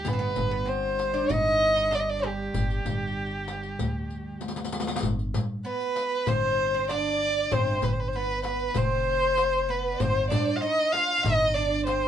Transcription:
0.05 0.35 G1 loud
0.05 5.09 G2 medium
0.05 0.13 B3 medium
0.05 0.70 B4 medium
0.05 riq medium
0.05 darbuka dum medium
0.13 0.20 C4 medium
0.19 0.50 B3 medium
0.36 1.26 G1 medium
0.36 riq medium
0.36 darbuka dum medium
0.51 0.68 B3 medium
0.66 1.13 C4 medium
0.66 1.33 C5 medium
0.66 riq soft
0.99 riq soft
0.99 darbuka tek medium
1.14 1.29 D4 medium
1.29 2.51 G1 medium
1.29 1.75 D#4 medium
1.29 1.96 D#5 loud
1.29 riq medium
1.29 darbuka dum medium
1.46 riq soft
1.46 darbuka ka soft
1.76 1.91 D#4 medium
1.91 2.24 D4 medium
1.91 2.01 D5 medium
1.91 riq soft
1.91 darbuka tek medium
2.00 2.10 D#5 medium
2.09 2.27 D5 medium
2.23 4.37 G3 medium
2.23 4.42 G4 medium
2.54 2.84 G1 medium
2.54 riq medium
2.54 darbuka dum medium
2.70 riq soft
2.70 darbuka ka soft
2.85 3.75 G1 medium
2.85 riq medium
2.85 darbuka dum medium
3.48 riq soft
3.48 darbuka tek medium
3.63 riq soft
3.79 4.99 D2 medium
3.79 riq medium
3.79 darbuka dum medium
3.95 darbuka ka soft
4.10 riq soft
4.10 darbuka ka soft
4.41 riq medium
4.41 darbuka tek soft
4.48 riq medium
4.48 darbuka ka medium
4.56 riq medium
4.56 darbuka tek medium
4.64 riq medium
4.64 darbuka ka medium
4.72 riq medium
4.72 darbuka tek medium
4.80 riq medium
4.80 darbuka ka medium
4.87 riq medium
4.87 darbuka tek medium
4.96 riq medium
4.96 darbuka ka medium
5.03 5.32 G1 medium
5.03 riq medium
5.03 darbuka dum medium
5.19 riq soft
5.19 darbuka ka soft
5.34 5.64 G2 medium
5.34 riq medium
5.34 darbuka dum medium
5.65 6.29 B3 medium
5.65 6.30 B4 medium
5.65 6.24 B4 medium
5.65 riq soft
5.80 riq soft
5.96 riq medium
6.12 riq soft
6.12 darbuka ka soft
6.27 7.48 G1 medium
6.27 6.73 C4 medium
6.27 6.89 C5 medium
6.27 6.90 C5 loud
6.27 riq medium
6.27 darbuka dum medium
6.74 6.90 C4 medium
6.89 7.52 D4 medium
6.89 7.52 D5 medium
6.89 7.54 D5 loud
6.89 riq medium
6.89 darbuka tek medium
7.51 7.81 G1 medium
7.51 7.81 C4 medium
7.51 7.85 C5 medium
7.51 7.84 C5 medium
7.51 riq medium
7.51 darbuka dum loud
7.67 riq soft
7.67 darbuka ka soft
7.82 8.72 G1 medium
7.82 7.94 B4 medium
7.82 riq medium
7.82 darbuka dum loud
7.93 8.01 C5 medium
8.00 8.09 B4 medium
8.08 8.17 C5 medium
8.13 8.78 B3 medium
8.13 8.44 B4 medium
8.13 8.43 B4 medium
8.13 riq soft
8.29 riq soft
8.43 8.79 B4 medium
8.43 8.74 B4 medium
8.43 riq soft
8.43 darbuka tek medium
8.59 riq soft
8.59 darbuka ka soft
8.74 9.96 F1 medium
8.74 9.72 C4 medium
8.74 9.61 C5 medium
8.74 9.72 C5 loud
8.74 riq medium
8.74 darbuka dum loud
8.92 darbuka ka soft
9.37 riq soft
9.37 darbuka tek medium
9.62 9.69 C5 medium
9.69 10.01 B3 medium
9.69 9.93 B4 medium
9.69 10.02 B4 medium
9.93 10.00 D5 medium
9.99 10.30 G1 medium
9.99 10.29 C4 medium
9.99 10.62 C5 medium
9.99 10.29 C5 loud
9.99 riq medium
9.99 darbuka dum medium
10.16 riq soft
10.30 10.61 G2 medium
10.30 10.56 D4 medium
10.30 10.57 D5 medium
10.30 riq medium
10.30 darbuka dum loud
10.56 10.61 F4 medium
10.56 10.62 F5 medium
10.61 10.92 D#4 medium
10.61 10.93 D#5 loud
10.61 10.93 D#5 medium
10.61 riq soft
10.78 riq soft
10.92 11.16 F4 medium
10.92 11.25 F5 medium
10.92 11.24 F5 medium
10.92 riq medium
10.92 darbuka tek medium
11.09 riq soft
11.09 darbuka ka soft
11.18 11.25 F4 medium
11.23 12.07 G1 medium
11.23 11.55 D#4 medium
11.23 11.56 D#5 loud
11.23 11.53 D#5 medium
11.23 riq medium
11.23 darbuka dum loud
11.41 darbuka ka soft
11.54 11.86 D4 medium
11.54 11.86 D5 medium
11.54 11.87 D5 medium
11.86 12.07 C4 medium
11.86 12.07 C5 medium
11.86 riq soft
11.86 darbuka tek medium

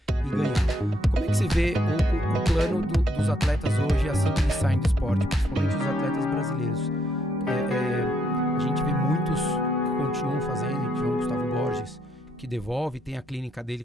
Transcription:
0.08 0.24 G#1 loud
0.08 7.66 D#3 medium
0.08 3.86 F#3 medium
0.08 3.86 G#3 medium
0.08 0.25 B3 medium
0.08 0.80 B3 medium
0.08 3.86 B3 medium
0.08 3.86 F#4 medium
0.08 0.80 F#4 medium
0.08 0.21 F#4 medium
0.08 0.80 G#4 medium
0.08 0.20 B4 loud
0.08 0.20 D#5 loud
0.08 kick loud
0.21 muted clean electric guitar stroke soft
0.32 0.48 G#2 loud
0.32 muted clean electric guitar stroke soft
0.45 0.55 B3 soft
0.45 0.55 F#4 medium
0.45 0.55 B4 medium
0.45 0.56 D#5 medium
0.56 0.72 G#1 loud
0.56 muted clean electric guitar stroke soft
0.56 kick loud
0.56 clap loud
0.69 0.79 B3 medium
0.69 0.79 F#4 medium
0.69 0.79 B4 medium
0.69 0.79 D#5 medium
0.69 clap medium
0.80 0.96 G#2 medium
0.80 muted clean electric guitar stroke soft
0.92 muted clean electric guitar stroke soft
1.04 1.19 G#1 loud
1.04 muted clean electric guitar stroke soft
1.04 kick loud
1.16 1.26 B3 medium
1.16 1.27 F#4 medium
1.16 1.27 B4 medium
1.16 1.27 D#5 medium
1.27 1.43 G#2 loud
1.27 1.40 B3 medium
1.27 1.40 F#4 medium
1.27 1.39 B4 medium
1.27 1.39 D#5 medium
1.40 muted clean electric guitar stroke soft
1.51 1.67 G#1 medium
1.51 muted clean electric guitar stroke soft
1.51 kick loud
1.51 clap loud
1.64 muted clean electric guitar stroke soft
1.75 1.91 G#2 medium
1.75 1.93 B3 medium
1.75 1.88 B3 medium
1.75 1.94 F#4 medium
1.75 1.87 F#4 medium
1.75 1.94 G#4 medium
1.75 1.87 B4 medium
1.75 1.86 D#5 medium
1.88 1.98 B3 medium
1.88 1.98 F#4 medium
1.88 1.98 B4 medium
1.88 1.99 D#5 medium
1.99 2.24 G#1 loud
1.99 2.15 B3 medium
1.99 2.71 B3 medium
1.99 2.11 F#4 medium
1.99 2.71 F#4 medium
1.99 2.71 G#4 medium
1.99 2.11 B4 medium
1.99 2.10 D#5 loud
1.99 kick loud
2.12 muted clean electric guitar stroke soft
2.23 2.38 G#2 medium
2.23 muted clean electric guitar stroke soft
2.35 2.45 B3 medium
2.35 2.46 F#4 medium
2.35 2.46 B4 medium
2.35 2.46 D#5 medium
2.47 2.62 G#1 medium
2.47 kick loud
2.47 clap loud
2.59 2.69 B3 medium
2.59 2.69 F#4 medium
2.59 2.70 B4 medium
2.59 2.70 D#5 medium
2.59 clap medium
2.70 2.86 G#2 medium
2.70 muted clean electric guitar stroke soft
2.83 muted clean electric guitar stroke soft
2.94 3.10 G#1 medium
2.94 muted clean electric guitar stroke soft
2.94 kick loud
3.07 3.17 B3 medium
3.07 3.17 F#4 medium
3.07 3.17 B4 medium
3.07 3.18 D#5 medium
3.18 3.34 G#2 loud
3.18 3.31 B3 medium
3.18 3.30 F#4 medium
3.18 3.30 B4 medium
3.18 3.29 D#5 medium
3.31 muted clean electric guitar stroke soft
3.42 3.57 G#1 loud
3.42 muted clean electric guitar stroke soft
3.42 kick loud
3.42 clap loud
3.54 muted clean electric guitar stroke soft
3.65 3.81 G#2 loud
3.65 3.78 B3 medium
3.65 3.84 B3 medium
3.65 3.84 F#4 medium
3.65 3.78 F#4 medium
3.65 3.84 B4 medium
3.65 3.77 B4 medium
3.65 3.77 D#5 medium
3.78 3.89 B3 medium
3.78 3.89 F#4 medium
3.78 3.90 B4 medium
3.78 3.89 D#5 medium
3.89 4.05 G1 loud
3.89 7.67 G3 medium
3.89 7.67 A#3 medium
3.89 4.05 C#4 medium
3.89 7.67 C#4 medium
3.89 4.61 C#4 medium
3.89 4.61 D#4 medium
3.89 7.67 G4 medium
3.89 4.01 G4 medium
3.89 4.61 G4 medium
3.89 4.01 A#4 medium
3.89 4.01 D#5 medium
3.89 kick loud
4.02 muted clean electric guitar stroke medium
4.13 4.29 G2 medium
4.13 muted clean electric guitar stroke soft
4.26 4.36 C#4 medium
4.26 4.36 G4 medium
4.26 4.36 A#4 medium
4.26 4.37 D#5 medium
4.37 4.53 G1 loud
4.37 muted clean electric guitar stroke soft
4.37 kick loud
4.37 clap loud
4.49 4.60 C#4 medium
4.49 4.60 G4 medium
4.49 4.60 A#4 medium
4.49 4.60 D#5 medium
4.49 clap medium
4.61 4.76 G2 medium
4.61 muted clean electric guitar stroke soft
4.74 muted clean electric guitar stroke soft
4.85 5.00 G1 medium
4.85 muted clean electric guitar stroke soft
4.85 kick loud
4.97 muted clean electric guitar stroke soft
5.09 5.24 G2 medium
5.21 muted clean electric guitar stroke soft
5.32 5.48 G1 medium
5.32 muted clean electric guitar stroke soft
5.32 kick loud
5.32 clap loud
5.45 muted clean electric guitar stroke soft
5.56 5.72 G2 loud
5.56 5.68 C#4 medium
5.56 5.74 C#4 medium
5.56 5.74 D#4 medium
5.56 5.68 G4 medium
5.56 5.75 G4 medium
5.56 5.68 A#4 medium
5.56 5.67 D#5 medium
5.68 5.81 C#4 soft
5.68 5.81 G4 medium
5.68 5.80 A#4 medium
5.68 5.80 D#5 medium
5.80 6.51 C#4 medium
5.80 6.52 D#4 medium
5.80 6.52 G4 loud
7.47 7.65 C#4 medium
7.47 7.65 D#4 medium
7.47 7.65 G4 medium
7.71 11.79 D#3 medium
7.71 11.79 F#3 medium
7.71 11.79 G#3 medium
7.71 11.79 B3 medium
7.71 11.79 F#4 medium
7.71 11.79 G#4 medium

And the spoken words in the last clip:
e ganhar. Como é que você vê o, o, o plano do- dos atletas hoje assim que eles saem do esporte, principalmente os atletas brasileiros? É, é, a gente vê muitos que continuam fazendo, a gente vê um Gustavo Borges que devolve, tem a clínica dele